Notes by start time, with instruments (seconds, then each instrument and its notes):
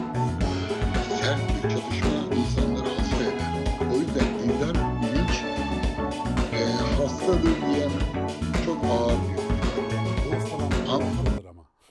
Already playing: tonewheel organ D3 A3 E4
0.01 grand piano E3 B3, clean electric guitar B3 D4 A4
0.13 slap bass B2, clean electric guitar B3 D4 A4, grand piano F#4 A4, open hi-hat, muted conga, high conga
0.27 slap bass E2, muted clean electric guitar stroke, closed hi-hat
0.40 slap bass F#2, tonewheel organ A2 G#3 E4, grand piano F#3, clean electric guitar A3 E4 G#4, string section F#4 F#5, kick, crash, muted conga, low conga
0.56 grand piano E4 G#4
0.68 grand piano A3 E4 G#4, muted clean electric guitar stroke, closed hi-hat, muted conga
0.81 slap bass F#2, clean electric guitar A3 E4 G#4, kick, closed hi-hat, high conga
0.94 kick, snare, clap, muted conga
1.09 grand piano A3 E4 G#4, muted clean electric guitar stroke
1.21 slap bass A2, clean electric guitar A3 E4 G#4, closed hi-hat, muted conga
1.36 grand piano F#3, muted clean electric guitar stroke, closed hi-hat, low conga
1.48 muted clean electric guitar stroke, kick, closed hi-hat
1.63 slap bass A2, grand piano A3 E4 G#4, clean electric guitar A3 E4 G#4
1.77 clean electric guitar A3 E4 G#4, closed hi-hat, muted conga
1.90 slap bass F#2, grand piano F#3, muted clean electric guitar stroke, closed hi-hat, high conga
2.03 slap bass F#3, grand piano E4 G#4, muted clean electric guitar stroke, kick, snare, clap, high conga
2.16 grand piano F#3, muted clean electric guitar stroke, closed hi-hat
2.30 slap bass F#2, clean electric guitar A3 E4 G#4, grand piano E4 G#4, open hi-hat, high conga
2.44 slap bass B1, muted clean electric guitar stroke, closed hi-hat
2.57 slap bass C#2, tonewheel organ C#3 B3 E4, grand piano C#3 G#3, string section G#4 G#5, muted clean electric guitar stroke, kick, closed hi-hat, low conga
2.70 clean electric guitar B3 E4 G#4, grand piano E4 G#4
2.84 clean electric guitar B3 E4 B4, grand piano B3 E4 G#4, closed hi-hat
2.97 slap bass C#2, muted clean electric guitar stroke, kick, closed hi-hat, high conga
3.11 muted clean electric guitar stroke, kick, snare, clap, muted conga
3.25 grand piano B3 E4 G#4, clean electric guitar B3 E4 G#4, closed hi-hat
3.38 slap bass E2, muted clean electric guitar stroke, closed hi-hat, muted conga
3.52 grand piano C#3 G#3, muted clean electric guitar stroke, closed hi-hat, low conga
3.65 muted clean electric guitar stroke, kick, closed hi-hat, muted conga
3.78 slap bass E2, clean electric guitar B3 E4 G#4, grand piano B3 E4 G#4, closed hi-hat
3.93 muted clean electric guitar stroke, closed hi-hat
4.06 slap bass C#2, grand piano C#3 G#3, muted clean electric guitar stroke, closed hi-hat, high conga
4.20 slap bass C#3, grand piano E4 G#4, muted clean electric guitar stroke, kick, snare, clap, high conga
4.33 grand piano C#3 G#3, clean electric guitar B3 E4 G#4, closed hi-hat
4.47 slap bass C#2, clean electric guitar B3 E4 G#4, grand piano E4 G#4, open hi-hat, high conga
4.61 slap bass A1, muted clean electric guitar stroke, closed hi-hat
4.74 slap bass B1, tonewheel organ B2 A3 D4, grand piano B2 F#3, clean electric guitar D4 F#4 A4, string section A4 A5, kick, closed hi-hat, muted conga, low conga
4.90 grand piano D4 A4
5.02 grand piano C#4 D4 A4, muted clean electric guitar stroke, closed hi-hat
5.15 slap bass B1, clean electric guitar D4 F#4 A4, kick, closed hi-hat, high conga
5.29 kick, snare, clap
5.43 grand piano C#4 D4 A4
5.56 slap bass C#2, clean electric guitar D4 F#4 A4, closed hi-hat, muted conga
5.70 grand piano B2 F#3, muted clean electric guitar stroke, closed hi-hat, low conga
5.83 muted clean electric guitar stroke, kick, closed hi-hat, muted conga
5.98 slap bass C#2, grand piano C#4 D4 A4, clean electric guitar D4 F#4 A4
6.11 clean electric guitar D4 F#4 A4, closed hi-hat, muted conga
6.24 slap bass B1, grand piano B2 F#3, muted clean electric guitar stroke, closed hi-hat, high conga
6.37 muted clean electric guitar stroke, kick, snare, clap, muted conga, high conga
6.52 slap bass A2, grand piano C#4 D4 A4, muted clean electric guitar stroke
6.65 grand piano B2 F#3, clean electric guitar D4 F#4 A4, open hi-hat, high conga
6.78 slap bass B1, grand piano C#4 D4 A4, muted clean electric guitar stroke, closed hi-hat
6.91 slap bass E2, tonewheel organ D3 E4, grand piano E3, string section B4 B5, muted clean electric guitar stroke, kick, closed hi-hat, muted conga, low conga
7.05 clean electric guitar D4 E4 A4, grand piano D4 F#4, closed hi-hat
7.19 grand piano A3 D4 F#4, clean electric guitar D4 E4 B4, clap, closed hi-hat, muted conga
7.32 slap bass E2, muted clean electric guitar stroke, kick, closed hi-hat, high conga
7.45 muted clean electric guitar stroke, kick, snare, clap, high conga
7.59 grand piano A3 D4 F#4, clean electric guitar D4 E4 A4
7.73 slap bass F#2, muted clean electric guitar stroke, closed hi-hat
7.86 grand piano E3, muted clean electric guitar stroke, snare, closed hi-hat, low conga
7.99 muted clean electric guitar stroke, kick, closed hi-hat
8.14 slap bass F#2, grand piano A3 D4 F#4, clean electric guitar D4 E4 A4
8.28 muted clean electric guitar stroke, closed hi-hat, muted conga
8.41 slap bass E2, grand piano E3, muted clean electric guitar stroke, closed hi-hat, high conga
8.54 slap bass E3, muted clean electric guitar stroke, kick, snare, clap, muted conga, high conga
8.68 clean electric guitar D4 E4 A4, closed hi-hat
8.81 slap bass F#2, grand piano A3 D4 F#4, clean electric guitar D4 E4 A4, open hi-hat, muted conga, high conga
8.95 slap bass E2, muted clean electric guitar stroke, closed hi-hat
9.08 slap bass F#2, tonewheel organ A2 G#3, grand piano F#3, clean electric guitar A3 E4 G#4, string section C#5 C#6, kick, closed hi-hat, muted conga, low conga
9.22 grand piano E4 G#4, closed hi-hat
9.36 grand piano A3 E4 G#4, muted clean electric guitar stroke, closed hi-hat, muted conga
9.49 slap bass F#2, clean electric guitar A3 E4 G#4, kick, closed hi-hat, high conga
9.63 kick, snare, clap, muted conga
9.76 grand piano A3 E4 G#4, closed hi-hat
9.89 slap bass A2, clean electric guitar A3 E4 G#4, closed hi-hat
10.04 grand piano F#3, muted clean electric guitar stroke, snare, closed hi-hat, low conga
10.17 muted clean electric guitar stroke, kick, closed hi-hat
10.31 slap bass A2, grand piano A3 E4 G#4, clean electric guitar A3 E4 G#4
10.45 clean electric guitar A3 E4 G#4, closed hi-hat, muted conga
10.59 slap bass F#2, grand piano F#3, muted clean electric guitar stroke, closed hi-hat, high conga
10.71 slap bass F#3, grand piano E4 G#4, muted clean electric guitar stroke, kick, snare, clap, muted conga, high conga
10.86 grand piano F#3, muted clean electric guitar stroke
10.99 slap bass F#2, grand piano A3 E4 G#4, clean electric guitar A3 E4 G#4, open hi-hat, muted conga, high conga
11.12 slap bass B1, muted clean electric guitar stroke, closed hi-hat
11.26 slap bass C#2, tonewheel organ C#3 B3, grand piano C#3 G#3, string section B4 B5, muted clean electric guitar stroke, kick, closed hi-hat, low conga